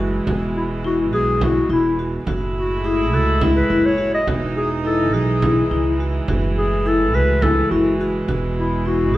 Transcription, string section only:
Already playing: A2 E3 G#3
0.27 B2
2.26 A2 G#3 E4
4.28 E3 G#3 D#4
6.28 A2
8.27 B2

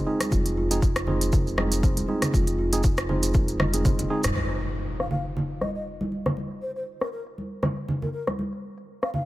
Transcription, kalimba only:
0.07 D#4
0.32 F4
0.57 F4
0.82 D#4
1.07 C5
1.33 A#4
1.58 D#5
1.83 C5
2.09 D#4
2.33 F4
2.59 F4
2.84 D#4
3.09 C5
3.35 A#4
3.60 D#5
3.85 C5
4.10 D#4

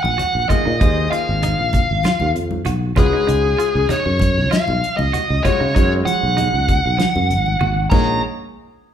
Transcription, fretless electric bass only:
0.04 A#1
0.35 A#1
0.50 muted fretless electric bass stroke
0.67 A#2
0.81 D#2
1.29 G#1
1.59 A#1
1.91 G#1
2.21 D#2
2.35 F2
2.66 B1
2.98 C#2
3.29 C#2
3.75 C#2
3.90 muted fretless electric bass stroke
4.06 F#2
4.38 C#2
4.68 B1
4.99 C#2
5.30 C#2
5.61 C#3
5.76 F#2
6.23 B1
6.54 C#2
6.86 B1
7.16 F#2
7.30 G#1
7.61 G#1
7.92 A#1

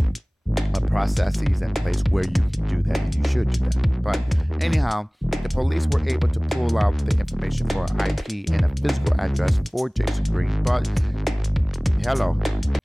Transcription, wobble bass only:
Already playing: G#1
0.45 G#1
0.87 G#1
1.17 G#1
1.76 G#1
2.35 G#1
2.53 G#1
3.13 C#2
3.42 B1
3.84 B1
4.31 D#2
4.73 D#1
5.21 D#1
5.63 D#2
5.92 D#2
6.51 D#2
7.11 D#1
7.28 D#1
7.87 G#1
8.47 D#2
8.59 C#2
9.48 G#1
9.96 G#1
10.38 G#1
10.67 G#1
11.26 G#1
11.86 G#1
12.04 G#1
12.63 C#2

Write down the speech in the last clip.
are processes in place where you can do that and you should do that. But anyhow, the police were able to pull out the information for an IP and a physical address for Jason Green. But hello,